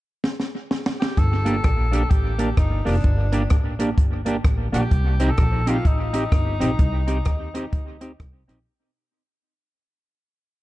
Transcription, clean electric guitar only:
1.46 1.54 A#3 medium
1.46 1.55 D4 medium
1.46 1.55 G4 medium
1.93 2.01 A#3 medium
1.93 2.02 D4 medium
1.93 2.02 G4 medium
2.39 2.48 A#3 medium
2.39 2.48 D4 medium
2.39 2.48 G4 medium
2.85 2.94 A#3 medium
2.85 2.95 D4 medium
2.85 2.95 G4 medium
3.32 3.41 A#3 medium
3.32 3.42 D4 medium
3.32 3.42 G4 loud
3.79 3.88 A#3 medium
3.79 3.88 D4 medium
3.79 3.89 G4 medium
4.26 4.35 A#3 medium
4.26 4.35 D4 medium
4.26 4.36 G4 medium
4.73 4.82 A#3 medium
4.73 4.82 D4 medium
4.73 4.82 G4 medium
5.20 5.29 C4 medium
5.20 5.29 D#4 medium
5.20 5.29 G4 loud
5.66 5.75 C4 medium
5.66 5.76 D#4 medium
5.66 5.76 G4 medium
6.13 6.22 C4 medium
6.13 6.23 D#4 medium
6.13 6.23 G4 medium
6.60 6.69 C4 medium
6.60 6.70 D#4 medium
6.60 6.70 G4 medium
7.07 7.16 C4 medium
7.07 7.17 D#4 medium
7.07 7.17 G4 medium
7.54 7.63 C4 medium
7.54 7.64 D#4 medium
7.54 7.64 G4 medium
8.01 8.10 C4 medium
8.01 8.11 D#4 medium
8.01 8.11 G4 medium
8.48 8.57 C4 medium
8.48 8.58 D#4 medium
8.48 8.58 G4 medium

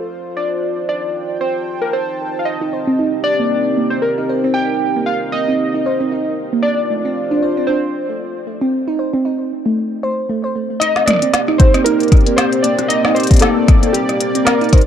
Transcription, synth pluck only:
2.61 2.72 D#4 loud
2.73 2.87 C5 medium
2.87 2.95 C4 loud
2.99 3.09 D#4 loud
3.40 3.44 A#3 medium
3.77 3.91 A#3 medium
3.92 3.97 C4 loud
4.18 4.29 D#4 medium
4.29 4.43 C5 medium
4.44 4.52 C4 loud
4.55 4.66 D#4 medium
4.96 5.01 A#3 medium
5.34 5.48 A#3 medium
5.48 5.53 C4 loud
5.74 5.85 D#4 medium
5.86 6.00 C5 medium
6.01 6.08 C4 loud
6.12 6.22 D#4 medium
6.53 6.58 A#3 medium
6.90 7.04 A3 medium
7.05 7.10 C4 loud
7.31 7.42 D4 loud
7.43 7.56 C5 medium
7.57 7.65 C4 loud
7.69 7.79 D4 loud
8.09 8.14 A3 medium
8.47 8.61 A3 medium
8.61 8.66 C4 loud
8.88 8.98 D#4 loud
8.99 9.13 C5 medium
9.14 9.21 C4 loud
9.25 9.35 D#4 loud
9.66 9.70 A3 medium
10.03 10.17 C5 loud
10.29 10.40 A3 medium
10.44 10.52 C5 medium
10.56 10.62 A3 medium
10.70 10.78 A3 medium
11.08 11.21 A#3 medium
11.22 11.27 C4 loud
11.48 11.59 D#4 loud
11.60 11.74 C5 medium
11.74 11.82 C4 loud
11.86 11.96 D#4 loud
12.27 12.31 A#3 medium
12.64 12.78 A#3 medium
12.79 12.83 C4 loud
13.05 13.16 D#4 loud
13.16 13.30 C5 medium
13.31 13.39 C4 loud
13.42 13.52 D#4 loud
13.83 13.88 A#3 medium
14.21 14.34 A#3 medium
14.35 14.40 C4 loud
14.61 14.72 D#4 loud
14.73 14.87 C5 medium

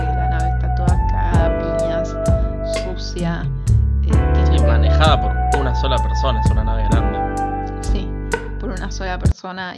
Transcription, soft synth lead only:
0.00 0.92 F#5 loud
0.91 1.38 A5 loud
1.36 3.68 E5 loud
4.62 4.72 D5 medium
4.86 4.96 E5 medium
5.09 5.56 F#5 medium
5.55 6.88 A5 loud
6.88 6.97 A5 medium
6.95 8.33 G5 loud

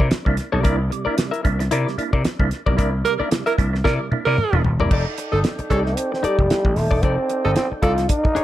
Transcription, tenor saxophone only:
3.05 3.14 A#4 loud
3.46 3.54 A#4 medium
3.84 3.94 A#4 loud
4.25 4.62 A#4 loud
5.32 5.40 A4 medium
5.70 5.80 A4 medium
7.45 7.52 A4 medium
7.83 7.92 A4 loud

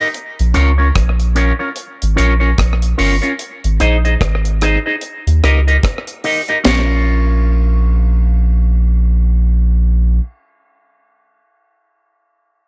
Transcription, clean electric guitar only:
0.54 0.71 C#4 medium
0.54 0.71 F4 medium
0.54 0.71 A#4 loud
0.54 0.71 C#5 loud
0.78 0.88 C#4 medium
0.78 0.88 F4 soft
0.78 0.87 A#4 medium
0.78 0.87 C#5 medium
1.35 1.52 C#4 medium
1.35 1.52 F4 medium
1.35 1.52 A#4 medium
1.35 1.53 C#5 medium
1.59 1.69 C#4 soft
1.59 1.69 F4 soft
1.59 1.69 A#4 medium
1.59 1.69 C#5 medium
2.16 2.33 C#4 medium
2.16 2.33 F4 medium
2.16 2.33 A#4 medium
2.16 2.34 C#5 loud
2.40 2.50 C#4 soft
2.40 2.50 F4 medium
2.40 2.50 A#4 medium
2.40 2.50 C#5 medium
2.98 3.14 C#4 medium
2.98 3.15 F4 medium
2.98 3.15 A#4 loud
2.98 3.15 C#5 medium
3.22 3.32 C#4 medium
3.22 3.31 F4 medium
3.22 3.31 A#4 medium
3.22 3.31 C#5 medium
3.80 3.96 D#4 medium
3.80 3.96 G#4 medium
3.80 3.97 C5 medium
3.80 3.97 D#5 loud
4.05 4.14 D#4 soft
4.05 4.14 G#4 medium
4.05 4.13 C5 medium
4.05 4.13 D#5 medium
4.62 4.78 D#4 medium
4.62 4.78 G#4 medium
4.62 4.78 C5 medium
4.62 4.78 D#5 medium
4.86 4.95 D#4 soft
4.86 4.95 G#4 medium
4.86 4.94 C5 medium
4.86 4.94 D#5 medium
5.43 5.59 D#4 medium
5.43 5.59 G4 medium
5.43 5.59 A#4 medium
5.43 5.60 D#5 medium
5.68 5.76 D#4 soft
5.68 5.76 G4 medium
5.68 5.76 A#4 medium
5.68 5.76 D#5 medium
6.24 6.40 D#4 medium
6.24 6.40 G4 medium
6.24 6.41 A#4 medium
6.24 6.41 D#5 medium
6.49 6.58 D#4 medium
6.49 6.58 G4 medium
6.49 6.57 A#4 medium
6.49 6.57 D#5 medium
6.64 10.22 C#4 medium
6.64 10.24 F4 medium
6.64 10.26 A#4 medium
6.69 10.27 C#5 medium

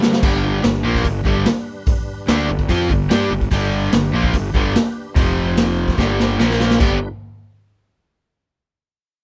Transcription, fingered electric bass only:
0.23 0.61 G1 medium
0.64 0.83 G1 medium
0.84 1.04 A#1 medium
1.05 1.24 G1 medium
1.25 1.45 G1 medium
2.28 2.48 D2 loud
2.49 2.68 G1 medium
2.69 2.88 F2 medium
2.90 3.09 G1 medium
3.10 3.29 G2 medium
3.31 3.50 G1 medium
3.52 3.90 G1 medium
3.93 4.12 G1 medium
4.13 4.32 A#1 loud
4.34 4.53 G1 medium
4.54 4.73 G1 medium
5.16 5.94 F1 medium
5.98 6.36 G1 loud
6.40 6.78 A#1 medium
6.81 7.00 G1 loud

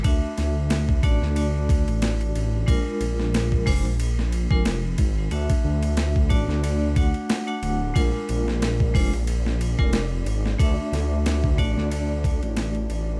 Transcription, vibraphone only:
0.03 0.99 A3 medium
0.03 1.00 D4 medium
0.03 1.00 F#4 medium
0.03 1.01 E5 medium
1.03 1.33 A3 medium
1.03 1.33 D4 medium
1.03 1.33 F#4 medium
1.03 1.34 D5 medium
1.36 2.64 A3 medium
1.36 2.65 D4 medium
1.36 2.65 F#4 medium
1.36 2.65 D5 medium
2.66 3.63 G#3 medium
2.66 3.63 D4 medium
2.66 3.63 F4 medium
2.66 3.64 A#4 medium
3.66 3.80 G#3 medium
3.66 3.80 D4 medium
3.66 3.80 F4 medium
3.66 3.81 C5 loud
4.50 4.69 G#3 medium
4.50 4.69 D4 medium
4.50 4.69 F4 medium
4.50 4.69 A#4 medium
5.31 6.27 A3 medium
5.31 6.27 D4 medium
5.31 6.28 F#4 medium
5.31 6.28 E5 medium
6.29 6.60 A3 medium
6.29 6.60 D4 medium
6.29 6.60 F#4 medium
6.29 6.60 D5 medium
6.63 6.93 A3 medium
6.63 6.94 D4 medium
6.63 6.94 F#4 medium
6.63 6.94 D5 medium
6.96 7.43 A3 medium
6.96 7.44 D4 medium
6.96 7.44 F#4 medium
6.96 7.44 F#5 medium
7.47 7.92 A3 medium
7.47 7.92 D4 medium
7.47 7.92 F#4 medium
7.47 7.92 F#5 loud
7.94 8.90 G#3 medium
7.94 8.91 D4 medium
7.94 8.91 F4 medium
7.94 8.91 A#4 medium
8.94 9.08 G#3 medium
8.94 9.08 D4 medium
8.94 9.08 F4 medium
8.94 9.09 C5 loud
9.79 9.97 G#3 medium
9.79 9.97 D4 medium
9.79 9.97 F4 medium
9.79 9.97 A#4 medium
10.59 11.54 A3 medium
10.59 11.55 D4 medium
10.59 11.55 F#4 medium
10.59 11.56 E5 medium
11.58 11.88 A3 medium
11.58 11.88 D4 medium
11.58 11.88 F#4 medium
11.58 11.88 D5 loud
11.90 13.19 A3 medium
11.90 13.19 D4 medium
11.90 13.19 F#4 medium
11.90 13.19 D5 medium

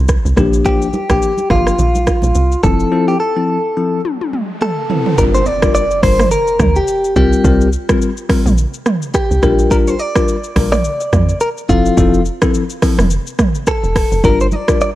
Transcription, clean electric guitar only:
0.66 1.10 G4 medium
1.11 1.50 G4 medium
1.51 2.63 F4 medium
2.63 3.05 A4 loud
3.08 3.20 G4 medium
3.20 4.01 A4 medium
4.62 5.18 A4 medium
5.18 5.23 A#4 loud
5.35 5.46 C5 loud
5.46 5.73 D5 loud
5.75 6.03 D5 loud
6.03 6.31 C5 loud
6.31 6.78 A#4 loud
6.76 7.15 G4 medium
7.16 7.69 G4 medium
9.15 9.73 G4 loud
9.71 9.76 A#4 loud
9.88 9.99 C5 loud
9.99 10.71 D5 loud
10.72 11.41 D5 loud
11.41 11.49 A#4 loud
11.69 12.22 F4 medium
13.68 14.25 A4 loud
14.25 14.41 A#4 loud
14.41 14.46 C5 loud
14.53 14.80 D5 loud
14.82 14.89 D5 loud

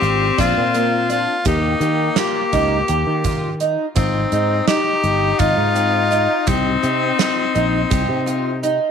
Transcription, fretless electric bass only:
0.02 0.29 G#1 medium
0.38 0.52 A#1 medium
0.57 1.25 A#2 medium
1.46 1.73 D#2 medium
1.80 2.08 D#3 medium
2.53 2.81 C#2 medium
2.89 3.03 D#2 medium
3.07 3.75 D#3 medium
3.96 4.24 G#1 medium
4.32 4.60 G#2 loud
5.03 5.31 G1 medium
5.40 5.53 G#1 medium
5.57 6.26 G#2 medium
6.48 6.75 C2 medium
6.83 7.11 C3 medium
7.55 7.83 A#1 medium
7.91 8.05 C2 medium
8.09 8.78 C3 medium

